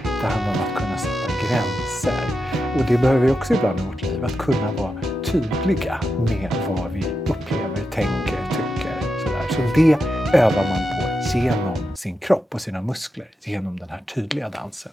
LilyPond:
<<
  \new Staff \with { instrumentName = "Trumpet" } { \time 4/4 \key b \major \tempo 4 = 120 gis'8 fis'4. cis''8 b'4. | gis'8 fis'2. r8 | r1 | r1 |
gis'8 fis'4. cis''8 b'4~ b'16. d''32 | dis''8 fis''2. r8 | }
  \new Staff \with { instrumentName = "Clean electric guitar" } { \time 4/4 \key b \major r4 <dis' fis' b'>16 r4. r16 <dis' fis' b'>16 r8. | r4 <dis' fis' b'>16 r4. r16 <dis' fis' b'>16 r8. | r4 <e' g' b'>16 r4. r16 <e' g' b'>16 r8. | r4 <e' g' b'>16 r4. r16 <e' g' b'>16 r8. |
r4 <dis' fis' b'>16 r4. r16 <dis' fis' b'>16 r8. | r4 <dis' fis' b'>16 r4. r16 <dis' fis' b'>16 r8. | }
  \new Staff \with { instrumentName = "Reed electric piano" } { \time 4/4 \key b \major <b dis' fis' b'>8 r8 <b dis' fis' b'>8 r8 <b dis' fis' ais'>8 r8 <b dis' fis' ais'>8 r8 | <b dis' fis' b'>8 r8 <b dis' fis' b'>8 r8 <b dis' fis' ais'>8 r8 <b dis' fis' b'>8 r8 | <b e' g' b'>8 r8 <b e' g' b'>8 r8 <b e' g' b'>8 r8 <b e' g' b'>8 r8 | <b e' g' b'>8 r8 <b e' g' b'>8 r8 <b e' g' b'>8 r8 <b e' g' cis''>8 r8 |
<b dis' fis' b'>8 r8 <b dis' fis' cis''>8 r8 <b dis' fis' b'>8 r8 <b dis' fis' b'>8 r8 | <b dis' fis' b'>8 r8 <b dis' fis' b'>8 r8 <b dis' fis' b'>8 r8 <b dis' fis' b'>8 r8 | }
  \new Staff \with { instrumentName = "Reed electric piano" } { \clef bass \time 4/4 \key b \major b,4. r2 r8 | b,4. r2 r8 | e4. r2 r8 | e4. r2 r8 |
b,4. r2 r8 | b,4. r2 r8 | }
  \new Staff \with { instrumentName = "Hollow-body jazz guitar" } { \time 4/4 \key b \major r8 dis'8 cis'4 dis'8 fis'8 r8 fis'8 | r8 dis'8 cis'4 dis'8 fis'8 r8 dis'8 | r8 dis'8 cis'4 dis'8 e'8 r8 e'8 | r8 dis'8 cis'4 dis'8 e'8 r8 dis'8 |
r8 dis'8 cis'4 dis'8 fis'8 r8 fis'8 | r8 dis'8 cis'4 dis'8 fis'8 r8 dis'8 | }
  \new Staff \with { instrumentName = "Upright bass" } { \clef bass \time 4/4 \key b \major b,,8 fis,,8 b,,8. b,,16 b,8 fis,,8 gis,,8 ais,,8 | b,,8 fis,,8 cis,8. b,,16 b,8 fis,,8 ais,,16 r16 cis,16 dis,16 | e,8 b,,8 e,8. e,16 e8 b,,8 cis,8 dis,8 | e,8 b,,8 fis,8. e,16 e8 e,8 g,16 r16 ais,,8 |
b,,8 fis,,8 r8. b,,16 b,8 fis,,8 gis,,8 ais,,8 | b,,8 fis,,8 cis,8. b,,16 b,8 fis,,8 r8 cis,16 dis,16 | }
  \new DrumStaff \with { instrumentName = "Drums" } \drummode { \time 4/4 <hh bd>8 <hh bd>8 <hh sn>16 sn16 <hh bd>8 <hh bd>8 <hh bd>8 <hh sn>8 <hho bd>8 | <hh bd>8 <hh bd>8 <hh sn>8 <hh bd>8 <hh bd>8 <hh bd>8 <hh sn>8 <hh bd>8 | <hh bd>8 <hh bd>8 <hh sn>16 sn16 <hh bd>8 <hh bd>8 <hh bd>16 sn16 <hh sn>8 <hh bd>8 | <hh bd>8 <hh bd>8 <hh sn>8 <hh bd>8 <hh bd>8 <hh bd>16 sn16 <hh sn>8 <hh bd>8 |
<hh bd>8 <hh bd>8 <hh sn>16 sn16 <hh bd>8 <hh bd>8 <hh bd>16 sn16 <hh sn>8 <hh bd>8 | <hh bd>8 <hh bd>8 <hh sn>16 sn16 <hh bd>8 <hh bd>8 <hh bd>16 sn16 <hh sn>8 <hh bd>8 | }
>>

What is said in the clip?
det handlar om att kunna sätta gränser. Och det behöver vi också ibland i vårt liv, att kunna vara tydliga med vad vi upplever, tänker, tycker. Sådär. Så det övar man på genom sin kropp och sina muskler, genom den här tydliga dansen.